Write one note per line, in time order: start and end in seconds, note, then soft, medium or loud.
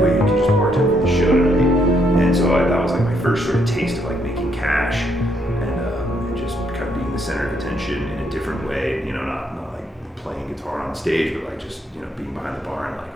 0.00 0.73 G#1 medium
0.00 0.12 G#2 medium
0.00 0.72 G#3 medium
0.00 0.72 D#4 medium
0.00 0.72 F#4 medium
0.00 0.20 C#5 loud
0.00 0.75 A#5 loud
0.20 0.28 G#2 loud
0.20 0.58 B4 loud
0.48 0.67 G#2 loud
0.58 0.77 A#4 loud
0.76 2.96 F1 medium
0.76 0.89 C3 medium
0.76 2.96 F3 medium
0.76 2.96 C4 medium
0.76 2.96 D#4 medium
0.76 2.70 A4 loud
0.76 2.96 A4 loud
1.04 1.23 F2 medium
1.32 1.44 C4 medium
1.59 1.78 C3 medium
1.87 2.06 F2 medium
2.15 2.34 F2 loud
2.43 2.62 F2 medium
2.71 2.83 F2 medium
2.98 11.85 A#1 medium
2.98 3.17 A#2 medium
2.98 11.83 A#3 medium
2.98 11.83 F4 medium
2.98 11.83 G#4 medium
2.98 11.83 C#5 medium
3.26 3.34 A#2 medium
3.54 3.73 A#2 medium
3.82 3.94 F3 medium
4.09 4.28 A#2 medium
4.37 4.50 F4 medium
4.65 4.84 F3 medium
4.93 5.12 A#2 medium
5.21 5.28 A#2 medium
5.48 5.67 A#2 loud
5.76 5.89 F3 medium
6.04 6.23 A#2 medium
6.32 6.44 F4 medium
6.59 6.78 F3 medium
6.87 7.06 A#2 medium
7.15 7.22 A#2 medium
7.43 7.62 A#2 medium
7.71 7.83 F3 medium
7.98 8.17 A#2 medium
8.26 8.39 F4 medium
8.54 8.73 F3 medium
8.82 9.01 A#2 medium
9.10 9.17 A#2 medium
9.37 9.56 A#2 medium
9.65 9.78 F3 medium
9.93 10.12 A#2 medium
10.21 10.33 F4 medium
10.48 10.67 F3 medium
10.76 10.95 A#2 medium
11.04 11.17 A#2 medium
11.32 11.44 A#2 medium
11.59 11.72 A#2 medium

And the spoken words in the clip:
way you can just bartend for the show tonight?" And so I, that was like my first sort of taste of like making cash, and um, and just kind of being the center of attention in a different way. You know, not not like playing guitar on stage, but like just you know being behind the bar and like,